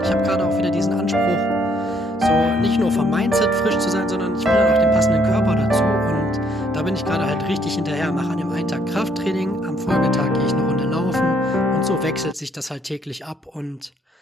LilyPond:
<<
  \new Staff \with { instrumentName = "Grand piano" } { \time 6/8 \key g \minor \tempo 4. = 49 <c'' e''>4. <d'' f''>4. | <ees'' g''>4. <bes' d''>4 r8 | <c'' e''>4. <a' d''>4. | <d' g'>2~ <d' g'>8 r8 |
c'8 bes4 c'8 g4 | }
  \new Staff \with { instrumentName = "Grand piano" } { \time 6/8 \key g \minor g,8 d8 g8 bes8 d'8 bes8 | ees,8 bes,8 g8 bes8 d'8 bes8 | d,8 a,8 g8 c'8 d'8 c'8 | g,8 d8 f8 bes8 d'8 bes8 |
<c, ees' g' c'' d''>2. | }
>>